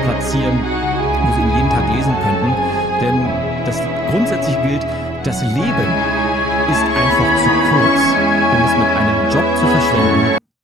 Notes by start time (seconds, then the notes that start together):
Already playing: C2 C3 G#3 C#4 D#4 G#4 D#5
0.28 D#4
0.62 D#4 F#4 F#5
0.81 C#3
0.86 G#3
0.91 E4
0.95 C#3 G#4 C#5 G#5
0.99 C#2 E4 G#5
1.36 E4
1.54 F#2
1.59 A3
1.64 F#4
1.68 F#2 C#5
1.72 F#1 D#4 F#4
2.08 C#4 A4 A5
2.28 F#2
2.33 G#3
2.38 G#4
2.42 C5 G#5
2.46 F#1 F#2 C4 G#4
2.88 C4
3.07 E2
3.11 G#3
3.16 G#4
3.20 C#5
3.24 E1 E2 C#4 E4 G#4 E5
5.20 F#3 F#5
5.58 C#2 C#3 E3 G#3 C#4 E4 G#4 C#5 E5 G#5 G#6
5.78 G#3
5.96 D#4 E4
6.16 C#5
6.33 E4 G#4 C#5
6.53 E5
6.71 A3 A5 C#6
6.88 C#4 E5 C#6
7.06 D#2 B3 E4 G#4 C#5 B5
7.26 C#5
7.42 D#4 E4
7.61 G#3
7.78 E2 E3 C#4 G#4 E5 C#6
7.97 G#3
8.14 G#3 E4 G#5
8.51 C#4 E4 G#4
8.71 E5
8.90 C#6
9.07 E5
9.24 B3 E4 G#4 E5
9.44 C#5
9.60 B3 E4 G#4 B5
9.80 G#3
9.96 F#2 E3 A3 C#4 E4 F#4 A4 C#5 C#6 A6
10.15 A3
10.33 E4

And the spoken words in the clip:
platzieren, wo sie ihn jeden Tag lesen könnten. Denn das grundsätzliche gilt, das Leben ist einfach zu kurz, um es mit einem Job zu verschwenden,